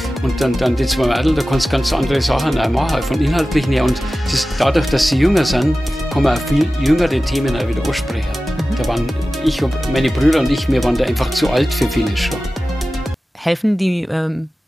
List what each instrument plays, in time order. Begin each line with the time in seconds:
Already playing: analog polysynth A#2 A#3, violin section A#4
0.04 analog synth bass C2, synth pluck C4 C5, closed hi-hat
0.16 synth pluck G#5 G#6, kick, closed hi-hat
0.29 analog synth bass F1, synth pluck C5 C6, closed hi-hat
0.41 open hi-hat
0.54 analog synth bass F1, synth pluck C5 C6, closed hi-hat, low conga
0.66 analog polysynth C3 C4, synth pluck C4 C5, violin section C5, kick, closed hi-hat
0.79 closed hi-hat
0.91 analog synth bass F1, synth pluck C4 C5, open hi-hat
1.03 analog synth bass F1, synth pluck F4 F5, closed hi-hat
1.16 analog polysynth C3 C4, violin section C5, kick, closed hi-hat
1.28 analog synth bass F1, synth pluck C5 C6, closed hi-hat, low conga
1.40 synth pluck F4 F5, open hi-hat
1.53 analog synth bass F1, synth pluck C4 C5, closed hi-hat
1.65 analog polysynth A#2 A#3, violin section A#4, synth pluck G#5 G#6, kick, closed hi-hat
1.78 synth pluck C5 C6, closed hi-hat
1.90 analog synth bass F1, open hi-hat
2.03 analog synth bass F1, synth pluck C5 C6, closed hi-hat, low conga
2.15 synth pluck C4 C5, kick, closed hi-hat
2.27 analog synth bass D#1, closed hi-hat
2.40 synth pluck C4 C5, open hi-hat
2.52 analog synth bass F1, synth pluck F4 F5, closed hi-hat
2.64 kick, closed hi-hat
2.77 synth pluck C5 C6, closed hi-hat, low conga
2.89 analog synth bass F1, synth pluck F4 F5, open hi-hat
3.02 analog synth bass F1, synth pluck C4 C5, closed hi-hat
3.14 analog polysynth G#2 G#3, violin section G#4, synth pluck G#5 G#6, kick, closed hi-hat
3.27 analog synth bass F1, synth pluck C5 C6, closed hi-hat
3.39 open hi-hat
3.51 analog synth bass F1, synth pluck C5 C6, closed hi-hat, low conga
3.64 synth pluck C4 C5, kick, closed hi-hat, reverse cymbal
3.76 closed hi-hat
3.88 analog synth bass F1, synth pluck C4 C5, open hi-hat
4.01 analog synth bass F1, synth pluck C4 C5, closed hi-hat
4.13 synth pluck G#5 G#6, kick, closed hi-hat
4.26 analog synth bass F2, synth pluck C4 C5, closed hi-hat, low conga
4.38 synth pluck C4 C5, open hi-hat
4.51 analog synth bass D#1, closed hi-hat
4.63 analog polysynth D#3 D#4, synth pluck D#4 D#5, violin section D#5, kick, closed hi-hat
4.75 closed hi-hat, low conga
4.87 analog synth bass D#1, synth pluck D#4 D#5, open hi-hat
5.00 analog synth bass D#1, closed hi-hat
5.12 analog polysynth D#3 D#4, synth pluck F#4 F#5, violin section D#5, kick, closed hi-hat
5.25 analog synth bass D#1, synth pluck D#5 D#6, closed hi-hat
5.37 synth pluck F#4 F#5, open hi-hat
5.50 analog synth bass D#1, synth pluck D#4 D#5, closed hi-hat, low conga
5.62 analog polysynth D#3 D#4, violin section D#5, synth pluck A#5 A#6, kick, closed hi-hat
5.75 synth pluck D#5 D#6, closed hi-hat
5.87 analog synth bass D#1, open hi-hat
5.99 analog synth bass D#1, synth pluck D#5 D#6, closed hi-hat
6.11 synth pluck D#4 D#5, kick, closed hi-hat
6.24 analog synth bass C#2, closed hi-hat, low conga
6.36 synth pluck D#4 D#5, open hi-hat
6.49 analog synth bass D#1, closed hi-hat
6.61 synth pluck F#4 F#5, kick, closed hi-hat
6.74 synth pluck D#5 D#6, closed hi-hat
6.86 analog synth bass D#1, synth pluck F#4 F#5, open hi-hat
6.98 analog synth bass D#1, synth pluck D#4 D#5, closed hi-hat, low conga
7.11 analog polysynth C#3 C#4, violin section C#5, synth pluck A#5 A#6, kick, closed hi-hat
7.23 analog synth bass D#1, synth pluck D#5 D#6, closed hi-hat
7.35 open hi-hat
7.48 analog synth bass D#1, synth pluck D#5 D#6, closed hi-hat
7.60 synth pluck D#4 D#5, kick, closed hi-hat
7.73 closed hi-hat, low conga
7.85 analog synth bass A#1, synth pluck D#4 D#5, open hi-hat
7.98 analog synth bass A#1, closed hi-hat
8.10 synth pluck F#4 F#5, kick, closed hi-hat
8.22 analog synth bass D#1, synth pluck D#5 D#6, closed hi-hat
8.34 synth pluck F#4 F#5, open hi-hat
8.47 analog synth bass D#1, synth pluck D#4 D#5, closed hi-hat, low conga
8.59 analog polysynth C#3 C#4, violin section C#5, synth pluck A#5 A#6, kick, closed hi-hat
8.72 synth pluck D#5 D#6, closed hi-hat
8.84 analog synth bass D#1, open hi-hat
8.97 analog synth bass D#1, synth pluck D#5 D#6, closed hi-hat
9.09 analog polysynth C#3 C#4, synth pluck D#4 D#5, violin section C#5, kick, closed hi-hat
9.22 analog synth bass D#1, closed hi-hat, low conga
9.34 synth pluck D#4 D#5, open hi-hat
9.46 analog synth bass D#1, closed hi-hat
9.59 analog polysynth D#3 D#4, synth pluck F#4 F#5, violin section D#5, kick, closed hi-hat
9.71 synth pluck D#5 D#6, closed hi-hat
9.83 analog synth bass D#1, synth pluck F#4 F#5, open hi-hat
9.96 analog synth bass D#1, synth pluck D#4 D#5, closed hi-hat, low conga
10.08 synth pluck A#5 A#6, kick, closed hi-hat
10.21 analog synth bass C#2, synth pluck D#5 D#6, closed hi-hat
10.33 open hi-hat
10.46 analog synth bass D#1, synth pluck D#5 D#6, closed hi-hat
10.58 synth pluck D#4 D#5, kick, closed hi-hat
10.71 closed hi-hat, low conga
10.83 analog synth bass D#1, synth pluck D#4 D#5, open hi-hat
10.95 analog synth bass D#1, closed hi-hat
11.07 analog polysynth F3 F4, synth pluck F#4 F#5, violin section F5, kick, closed hi-hat
11.20 analog synth bass D#1, synth pluck D#5 D#6, closed hi-hat
11.32 synth pluck F#4 F#5, open hi-hat
11.45 analog synth bass D#1, synth pluck D#4 D#5, closed hi-hat, low conga
11.57 synth pluck A#5 A#6, kick, closed hi-hat
11.70 synth pluck D#5 D#6, closed hi-hat
11.82 analog synth bass A#1, synth pluck A#4 A#5, open hi-hat
11.94 analog synth bass A#1, synth pluck D#5 D#6, closed hi-hat
12.07 synth pluck A#4 A#5, kick, closed hi-hat
12.19 analog synth bass D#1, synth pluck A#4 A#5, closed hi-hat, low conga
12.31 synth pluck F#4 F#5, open hi-hat
12.44 analog synth bass D#1, synth pluck F#5 F#6, closed hi-hat
12.56 analog polysynth C3 C4, synth pluck F4 F5, violin section C5, kick, closed hi-hat
12.69 synth pluck C5 C6, closed hi-hat, low conga
12.81 analog synth bass F1, synth pluck F4 F5, open hi-hat
12.94 analog synth bass F1, synth pluck C4 C5, closed hi-hat
13.06 analog polysynth C3 C4, violin section C5, synth pluck G#5 G#6, kick, closed hi-hat